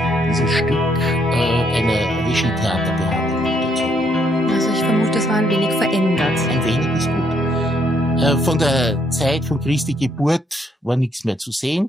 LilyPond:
<<
  \new Staff \with { instrumentName = "Ambient pad" } { \time 6/8 \key e \major \tempo 4. = 59 << { <gis' b' b''>2. | <e g' c'' c'''>2.~ | <e g' c'' c'''>2. | <e b gis' e''>2.~ |
<e b gis' e''>2. | } \\ { e''2.~ | e''2.~ | e''2. | r2. |
r2. | } >> }
  \new Staff \with { instrumentName = "Clean electric guitar" } { \clef bass \time 6/8 \key e \major <e, e b e'>8 b,8 e8 b8 e'8 b8 | e8 g8 e8 c'8 e'8 c'8 | e8 g8 e8 c'8 e'8 c'8 | <e, b, e gis b e'>2.~ |
<e, b, e gis b e'>2. | }
>>